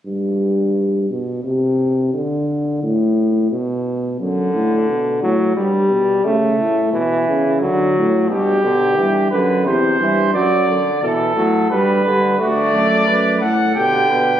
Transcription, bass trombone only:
X:1
M:3/4
L:1/8
Q:1/4=88
K:G
V:1 name="Bass trombone" clef=bass
G,,3 B,, C,2 | D,2 A,,2 B,,2 | F,, A,, B,, A,, G,, B,, | ^C, A,, B,, C, D, A,, |
G,, B,, G,, F,, E,, G,, | F,, z B,, A,, G,, G,, | D,, F,, F,, A,, B,, B,, |]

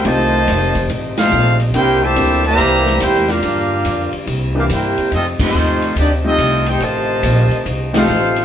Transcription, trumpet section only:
X:1
M:4/4
L:1/8
Q:"Swing" 1/4=142
K:Flyd
V:1 name="Trumpet section"
[Fc_ea]4 z [_EAcf]2 z | [E_Bcg] [Gcea]2 [Gce_b]3 [EBcg] [DGBf]- | [DG_Bf]3 z2 [DGBf] [EBcg]2 | [CFA_e] [A,_EFc]3 [_B,EGd] [CFAe]2 [EAcg] |
[Fc_ea]4 z [_EAcf]3 |]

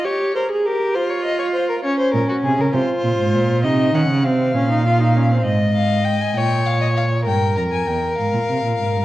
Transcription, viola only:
X:1
M:6/8
L:1/16
Q:3/8=66
K:Bbm
V:1 name="Viola"
=G2 B A G2 F6 | D6 F6 | E2 D2 C2 D E F E D C | z12 |
z12 |]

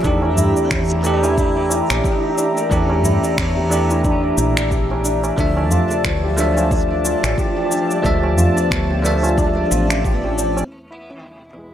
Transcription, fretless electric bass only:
X:1
M:4/4
L:1/16
Q:"Swing 16ths" 1/4=90
K:Dm
V:1 name="Fretless electric bass" clef=bass
E,,2 G,, z E,,6 z B,,, z4 | E,,2 G,, z E,,4- E,, z B,,,4- B,,, z | D,,2 F,, z D,,6 z A,,, z4 | D,,2 F,, z D,,4- D,, z A,,,4- A,,, z |]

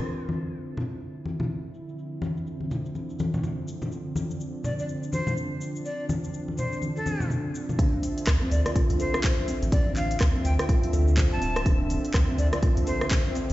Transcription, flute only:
X:1
M:4/4
L:1/16
Q:"Swing 16ths" 1/4=124
K:Dm
V:1 name="Flute"
z16 | z16 | z6 d d z2 c2 z4 | d2 z4 c2 z A3 z4 |
z6 d d z2 c2 z4 | d2 f2 z2 g g z4 z a3 | z6 d d z2 c2 z4 |]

